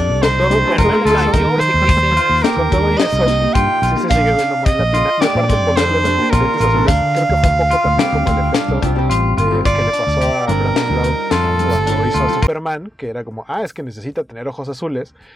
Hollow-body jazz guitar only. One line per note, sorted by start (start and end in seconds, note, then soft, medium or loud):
0.00 0.46 A3 medium
0.00 0.46 D4 medium
0.00 0.46 G4 medium
0.50 0.63 A3 medium
0.50 0.63 D4 medium
0.50 0.64 G4 medium
0.64 1.17 A3 medium
0.64 1.17 D4 medium
0.64 1.17 G4 medium
1.19 1.33 A3 medium
1.19 1.34 D4 medium
1.19 1.34 G4 medium
2.44 3.23 A#3 medium
2.44 3.23 D#4 medium
2.44 3.24 G4 medium
3.26 3.39 A#3 medium
3.26 3.40 D#4 medium
3.26 3.40 G4 medium
3.40 3.94 A#3 medium
3.40 3.94 D#4 medium
3.40 3.94 G4 medium
3.96 4.10 A#3 medium
3.96 4.11 D#4 medium
3.96 4.11 G4 medium
5.21 6.00 A3 medium
5.21 6.01 D4 medium
5.21 6.01 G4 medium
6.04 6.17 A3 medium
6.04 6.17 D4 medium
6.04 6.18 G4 medium
6.18 6.71 A#3 medium
6.18 6.71 D4 medium
6.18 6.72 G4 medium
6.74 6.88 A3 medium
6.74 6.88 D4 medium
6.74 6.89 A4 medium
7.98 8.78 G3 medium
7.98 8.78 C4 medium
7.98 8.78 F4 medium
8.82 8.94 G3 medium
8.82 8.95 C4 medium
8.82 8.96 F4 medium
8.95 9.48 G3 medium
8.95 9.49 C4 medium
8.95 9.49 G4 loud
9.51 9.65 G3 medium
9.51 9.65 C4 medium
9.51 9.66 F4 medium
10.48 10.88 G3 medium
10.48 10.88 C4 medium
10.48 10.88 F4 medium
10.89 11.55 G3 medium
10.89 11.56 C4 medium
10.89 11.56 F4 medium
11.59 11.85 G3 medium
11.59 11.86 C4 medium
11.59 11.86 F4 medium
11.87 12.26 G3 medium
11.87 12.27 C4 medium
11.87 12.27 F4 medium
12.29 12.47 G3 medium
12.29 12.47 C4 medium
12.29 12.47 F4 medium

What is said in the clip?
con todo, la con todo hermana y eso, mayor de Chris Evans. con todo y eso, sí se sigue viendo muy latina. Y aparte ponerle los pupilentes azules, creo que fue un poco también como el efecto de que le pasó a Brandon Routh Routh. cuando hizo a Superman, que era como, ah, es que necesita tener ojos azules.